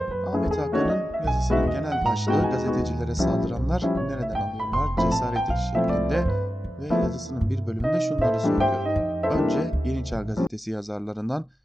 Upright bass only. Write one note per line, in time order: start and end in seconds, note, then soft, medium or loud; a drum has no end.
0.08 0.45 F#2 medium
0.46 0.84 E2 medium
0.85 1.08 D#2 medium
1.10 muted upright bass stroke soft
1.24 1.62 B1 medium
1.63 2.01 E2 medium
2.01 2.39 G#2 medium
2.40 2.78 E2 medium
2.79 3.16 D#2 medium
3.17 3.31 C#2 medium
3.31 3.42 A1 soft
3.43 3.55 G1 medium
3.56 3.79 B1 medium
3.80 muted upright bass stroke soft
3.95 4.32 A1 medium
4.33 4.71 G1 medium
4.72 5.09 F1 medium
5.10 5.48 A1 medium
5.48 5.86 B1 medium
5.88 6.25 C2 medium
6.25 6.63 G2 medium
6.64 6.87 F2 medium
6.89 muted upright bass stroke soft
7.02 7.40 E2 medium
7.41 7.79 G2 medium
7.80 8.18 C3 medium
8.18 8.56 A2 medium
8.57 8.95 G2 medium
8.96 9.33 F2 medium
9.34 9.72 E2 medium
9.73 10.11 D2 medium
10.11 10.34 A1 medium
10.36 muted upright bass stroke soft